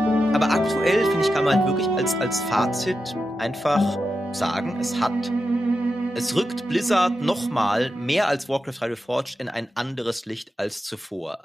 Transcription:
Already playing: grand piano D2 A2 G3 A3 F#5, cello D4
0.06 grand piano A3
0.52 grand piano E2 E5, cello G4
1.02 grand piano E4
1.51 grand piano G3 F#5, cello F#4
2.03 cello E4, grand piano E4
2.57 grand piano B2 G5, cello B3
3.15 grand piano E4
3.74 grand piano G2 G5, cello B3
3.81 grand piano G3
3.88 grand piano D4
3.95 grand piano B4
4.02 grand piano D5

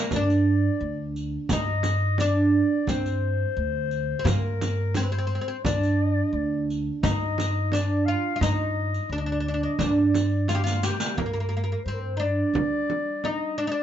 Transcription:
Already playing: clarinet A#4
0.11 upright bass G2, clarinet D5, riq, frame drum
0.16 oud D4
0.30 riq
0.81 upright bass D2
1.16 riq
1.49 upright bass G2, oud D#4, clarinet D#5, riq, frame drum
1.83 riq, frame drum
2.18 oud D4, clarinet D5, riq, frame drum
2.87 upright bass G2, oud C4, clarinet C5, riq, frame drum
3.06 riq
3.57 upright bass D2
3.91 riq
4.19 oud C4
4.24 upright bass G2, oud A#3, clarinet A#4, riq, frame drum
4.61 riq, frame drum
4.95 oud C4, clarinet C5, riq, frame drum
5.03 oud C4
5.12 oud C4
5.18 oud C4
5.27 oud C4
5.35 oud C4
5.41 oud C4
5.48 oud C4
5.64 upright bass G2, oud D4, clarinet D5, riq, frame drum
5.83 riq
6.33 upright bass D2
6.70 riq
7.03 upright bass G2, oud D#4, clarinet D#5, riq, frame drum
7.38 riq, frame drum
7.72 oud D4, clarinet D5, riq, frame drum
8.05 oud F4, clarinet F5
8.36 oud F4
8.41 upright bass G2, oud D#4, clarinet D#5, riq, frame drum
8.94 riq
9.09 upright bass D2, oud D4, clarinet D5
9.18 oud D4, clarinet D#5
9.25 oud D4, clarinet D5
9.32 oud D4
9.40 oud D4
9.48 oud D4
9.54 oud D4
9.63 oud D4, clarinet D#5
9.79 upright bass G2, oud D4, clarinet D5, riq, frame drum
10.14 riq, frame drum
10.48 oud F4, clarinet F5, riq, frame drum
10.55 oud G4
10.64 oud F4, clarinet F5, riq
10.83 oud G4, clarinet G5, riq
11.00 riq
11.17 upright bass G2, oud A#3, clarinet A#4, frame drum
11.26 oud A#3
11.33 oud A#3
11.40 oud A#3
11.49 oud A#3
11.57 oud A#3
11.64 oud A#3
11.68 oud A#3, clarinet A#4
11.84 upright bass G2, oud C4, clarinet C5
11.93 clarinet A#4
12.00 clarinet C5
12.17 oud D4 D#4
12.23 clarinet D5
12.54 upright bass G3, frame drum
12.90 frame drum
13.24 oud D#4, clarinet D#5, frame drum
13.58 oud D4, clarinet D5
13.67 oud D#4
13.72 oud D4, clarinet D5

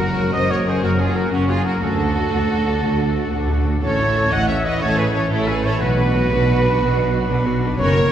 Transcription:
Already playing: tuba F#1, double bass section F#1, cello section F#2, timpani F#2, harp F#2 C#3 C#4 C#5, violin section F#4 A#4, trumpet section A#4
0.00 harp F#3, viola section C#4 A#4
0.08 harp F#4
0.17 viola section A#3 F#4, harp C#5
0.25 harp F#4
0.32 tuba F#1, double bass section F#1, cello section F#2, viola section C#4 A#4, violin section C5 D#5, trumpet section D#5, harp F#5
0.41 harp C#6
0.49 viola section A#3 F#4, violin section A#4 C#5, trumpet section C#5, harp F#5
0.58 harp F#4
0.66 viola section C#4 A#4, violin section G#4 C5, trumpet section C5, harp C#5
0.76 harp F#4
0.83 tuba F#1, double bass section F#1, cello section F#2, harp F#2, viola section A#3 F#4, violin section F#4 A#4, trumpet section A#4
0.91 harp C#3
0.99 harp F#3, viola section C#4 A#4, violin section F4 G#4, trumpet section G#4
1.08 harp F#4
1.16 viola section A#3 F#4, violin section F#4 A#4, trumpet section A#4, harp C#5
1.24 harp F#4
1.32 tuba F#1, double bass section F#1, cello section F#2, violin section C#4 F#4, viola section C#4 A#4, trumpet section F#4, harp F#5
1.41 harp C#6
1.48 viola section A#3 F#4, violin section F4 G#4, trumpet section G#4, harp F#5
1.58 harp F#4
1.65 viola section C#4 A#4, violin section F#4 A#4, trumpet section A#4, harp C#5
1.75 harp F#4
1.82 cello section D2, tuba D2, double bass section D2, harp D3, viola section A3 F#4, violin section F#4 A4, trumpet section A4
1.92 harp D4
1.98 harp A3, viola section D4 A4
2.08 harp F#4
2.16 viola section A3 F#4, harp D5
2.25 harp A4
2.32 cello section D2, tuba D2, double bass section D2, viola section D4 A4, harp F#5
2.41 harp D6
2.49 viola section A3 F#4, harp F#5
2.58 harp A4
2.66 viola section D4 A4, harp D5
2.74 harp F#4
2.82 tuba D2, cello section D2, double bass section D2, harp D3, viola section A3 F#4
2.91 harp D4
3.00 harp A3, viola section D4 A4
3.08 harp F#4
3.16 viola section A3 F#4, harp D5
3.25 harp A4
3.32 cello section D2, tuba D2, double bass section D2, viola section D4 A4, harp F#5
3.41 harp D6
3.49 viola section A3 F#4, harp F#5
3.58 harp A4
3.65 viola section D4 A4, harp D5
3.73 harp F#4
3.81 tuba A1, double bass section A1, cello section A2, harp A2, viola section C#4 A4, violin section A4 C#5, trumpet section C#5
3.90 harp E3
3.98 harp A3, viola section E4 C#5
4.06 harp E4
4.15 viola section C#4 A4, harp E5
4.31 tuba A1, double bass section A1, cello section A2, viola section E4 C#5, violin section D#5 F#5, harp E5, trumpet section F#5
4.40 harp E6
4.48 viola section C#4 A4, violin section C#5 E5, harp E5, trumpet section E5
4.57 harp A4
4.65 viola section E4 C#5, violin section B4 D#5, trumpet section D#5, harp E5
4.72 harp E4
4.80 tuba A1, double bass section A1, harp A2, cello section A2, viola section C#4 A4, violin section A4 C#5, trumpet section C#5
4.89 harp E3
4.96 harp A3, viola section E4 C#5, violin section G#4 B4, trumpet section B4
5.05 harp E4
5.13 viola section C#4 A4, violin section A4 C#5, trumpet section C#5, harp E5
5.22 harp A4
5.31 tuba A1, double bass section A1, cello section A2, viola section E4 C#5, violin section E4 A4, trumpet section A4, harp E5
5.39 harp E6
5.47 viola section C#4 A4, violin section G#4 B4, trumpet section B4, harp E5
5.64 viola section E4 C#5, violin section A4 C#5, trumpet section C#5, harp E5
5.73 harp E4
5.81 tuba B1, double bass section B1, cello section B2, harp B2, viola section B3 F#4, violin section F#4 B4, trumpet section B4
5.89 harp B3
5.98 harp F#3, viola section D4 B4
6.07 harp D4
6.15 viola section B3 F#4, harp B4
6.23 harp F#4
6.30 tuba B1, double bass section B1, cello section B2, viola section D4 B4, harp D5
6.40 harp B5
6.48 viola section B3 F#4, harp D5
6.56 harp F#4
6.63 viola section D4 B4, harp B4
6.73 harp D4
6.80 tuba B1, double bass section B1, cello section B2, harp B2, viola section B3 F#4
6.89 harp B3
6.96 harp F#3, viola section D4 B4
7.05 harp D4
7.13 viola section B3 F#4, harp B4
7.22 harp F#4
7.29 tuba B1, double bass section B1, cello section B2, viola section D4 B4, harp D5
7.38 harp B5
7.46 viola section B3 F#4, harp D5
7.54 harp F#4
7.62 viola section D4 B4, harp B4
7.71 harp D4
7.77 double bass section F#1, tuba F#1, cello section F#2, harp F#2, viola section C#4 F#4, violin section A#4 C#5, trumpet section C#5
7.87 harp C#3
7.95 harp F#3, viola section A#3 A#4
8.04 harp F#4

